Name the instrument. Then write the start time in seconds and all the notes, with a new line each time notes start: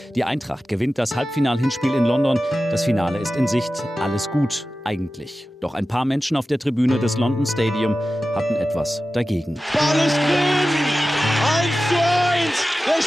guzheng
Already playing: G3 G4 A4
1.11 A4
1.63 B4
1.83 D5
2.36 D5
2.51 E3 E5
3.07 D5
3.25 B4
3.79 A4
3.97 G4
6.88 A2 A4
7.48 B4
7.58 E5
7.67 D5
8.22 D5
8.39 E5
9.76 D3 E5
9.80 D5
10.34 E5
10.54 G5
11.05 G5
11.16 B5
11.22 A2 A5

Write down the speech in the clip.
Die Eintracht gewinnt das Halbfinal-Hinspiel in London. Das Finale ist in Sicht. Alles gut, eigentlich. Doch ein paar Menschen auf der Tribüne des London Stadium hatten etwas dagegen. Ball ist drin! 1